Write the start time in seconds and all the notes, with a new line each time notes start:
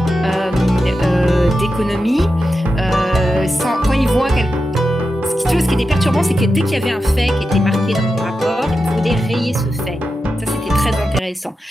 Already playing: E2 E3
0.05 A3 E4 F#4 G4 B4, darbuka tek
0.18 darbuka tek
0.28 E4 G4 B4, darbuka tek
0.33 B3
0.52 B1 B2, darbuka tek
0.56 C#4 D4 G4 B4
0.68 C#4 A4
0.76 D4 E4 G4 B4, darbuka tek
0.81 B4
0.99 B1 E3 C#4 G4, darbuka tek
1.12 darbuka tek
1.23 E4 G4 B4, darbuka tek
1.28 D4
1.47 A1 A3 D4 A4, darbuka dum
1.71 E4 A4 C#5, darbuka tek
1.93 E4 A4 C#5, darbuka tek
2.18 E2 E3, darbuka tek
2.41 E4 A4 C#5, darbuka tek
2.65 A1 A3, darbuka tek, darbuka dum
2.77 darbuka tek
2.88 E4 A4 B4 C#5 D5, darbuka tek
3.12 D2 D3 A4 E5, darbuka dum
3.25 darbuka tek
3.35 D4 F#4 A4, darbuka tek
3.59 D4 F#4 A4 B4 D5, darbuka tek
3.72 darbuka tek
3.82 A1 A3 A4 C#5, darbuka tek
4.06 D4 F#4 G4 A4 B4, darbuka tek
4.17 darbuka tek
4.29 D2 D3 F#4 A4, darbuka tek, darbuka dum
4.52 D4 F#4 A4, darbuka tek
4.74 E2 E3 G4 B4, darbuka dum
4.88 darbuka tek
4.99 E4 G4 B4, darbuka tek
5.22 E4 G4 B4, darbuka tek
5.34 darbuka tek
5.45 B1 B2 E4 A4, darbuka tek
5.68 E4 G4 B4, darbuka tek
5.80 darbuka tek
5.90 F#2 E3 E4 G4, darbuka tek, darbuka dum
6.13 E4 F#4 G4 A4 B4
6.37 G2 G3, darbuka dum
6.49 darbuka tek
6.59 D4 G4 B4, darbuka tek
6.82 D4 G4 B4, darbuka tek
6.94 darbuka tek
7.05 D2 D3, darbuka tek
7.28 D4 G4 B4, darbuka tek
7.40 darbuka tek
7.49 G#2 G3 G4 C#5, darbuka tek, darbuka dum
7.72 D4 G4 B4 D5, darbuka tek
7.92 C#5 E5
7.98 A2 A3, darbuka dum
8.17 E4 A4 C#5, darbuka tek
8.22 A4 C#5
8.39 G4 B4, darbuka tek
8.43 E4 A4 C#5
8.54 darbuka tek
8.62 E2 E4 A4, darbuka tek
8.67 E3 F#4 A4
8.77 F#4 A4
8.84 F#4 A4, darbuka tek
8.89 E4 F#4 A4 C#5
8.97 F#4 A4
9.03 F#4 A4
9.10 A2 A3 F#4 A4, darbuka tek, darbuka dum
9.17 F#4 A4
9.22 darbuka tek
9.33 E4 A4 C#5, darbuka tek
9.55 D2 D3, darbuka dum
9.67 darbuka tek
9.78 D4 F#4 A4, darbuka tek
10.01 D4 F#4 A4, darbuka tek
10.14 darbuka tek
10.24 A1 A3, darbuka tek
10.46 D4 F#4 A4 C#5, darbuka tek
10.59 darbuka tek
10.68 C#2 D4 A4 D5, darbuka tek, darbuka dum
10.92 D4 F#4 A4 C#5 E5, darbuka tek
11.14 B1 B2 D5, darbuka dum